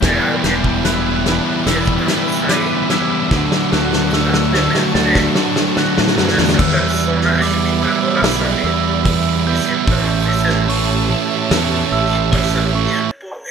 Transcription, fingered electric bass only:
\new Staff \with { instrumentName = "Fingered electric bass" } { \clef bass \time 4/4 \key e \dorian \tempo 4 = 73 e,,16 r16 e,,4. e,,8 r4. | d,16 r16 d,4. d,8 r8. a,16 fis,16 e,16 | e,2 b,,8 e,4. | a,,2 e,8 a,,4. | }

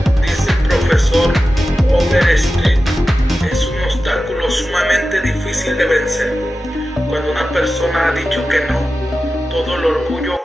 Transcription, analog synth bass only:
\new Staff \with { instrumentName = "Analog synth bass" } { \clef bass \time 4/4 \key aes \lydian \tempo 4 = 139 r16 f,,16 f,,16 g,,16 r16 f,,16 f,,16 f,,16 r16 f,,16 f,,16 f,,16 r16 f,,16 f,,16 f,,16 | r16 f,,16 f,,16 g,,16 r16 f,,16 f,,16 f,,16 r16 f,,16 f,,16 f,,16 r16 f,,16 f,16 f,16 | aes,,1 | aes,,1 |
c,1 | c,1 | }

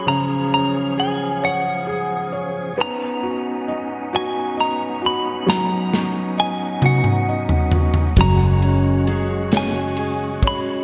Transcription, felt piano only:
\new Staff \with { instrumentName = "Felt piano" } { \time 6/8 \key fis \major \tempo 4. = 44 <cis gis' cis''>8 cis'8 gis'8 cis''8 gis'8 cis''8 | b8 fis'8 dis''8 fis'8 dis''8 fis'8 | fis8 fis'8 dis''8 fis'8 dis''8 fis'8 | fis8 cis'8 gis'8 cis''8 gis'8 cis''8 | }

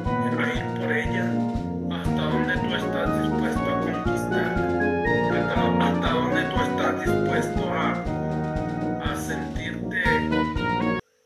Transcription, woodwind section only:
\new Staff \with { instrumentName = "Woodwind section" } { \time 2/4 \key ees \minor \tempo 4 = 120 << { ges''2 | f''4. r8 | ges''2~ | ges''2 |
aes''2~ | aes''2 | fis''2 | f''2 |
ges''2~ | ges''4. r8 | bes'8 ces''8 bes'8 des''8 | } \\ { ees''2 | d''4. r8 | ees''2~ | ees''2 |
d''2~ | d''2 | dis''2 | ces''4 bes'4 |
bes'2~ | bes'4. r8 | r2 | } >> }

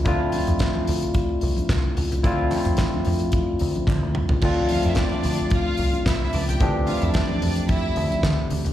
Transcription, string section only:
\new Staff \with { instrumentName = "String section" } { \time 4/4 \key d \minor \tempo 4 = 110 r1 | r1 | r8 <f' f''>16 <e' e''>16 <d' d''>4 <f' f''>4 <e' e''>16 <e' e''>16 <d' d''>16 <g' g''>16 | r8 <f' f''>16 <e' e''>16 <d' d''>4 <e' e''>4 r4 | }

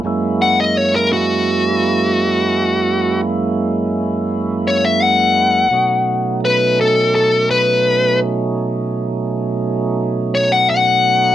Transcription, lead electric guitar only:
\new Staff \with { instrumentName = "Lead electric guitar" } { \time 4/4 \key b \major \tempo 4 = 85 r8 fis''16 dis''16 cis''16 ais'16 fis'2~ fis'8~ | fis'8 r2 cis''16 e''16 fis''4~ | fis''4 b'8 a'8 a'8 b'4 r8 | r2 r8 cis''16 fis''16 fis''4 | }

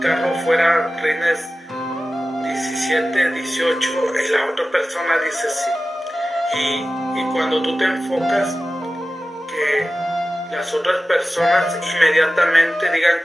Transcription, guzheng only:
\new Staff \with { instrumentName = "Guzheng" } { \clef bass \time 2/4 \tempo 4 = 74 f2 | c2~ | c4 r4 | r2 |
c16 g16 c'16 ees'16 g'4 | f2 | f2 | f2 | }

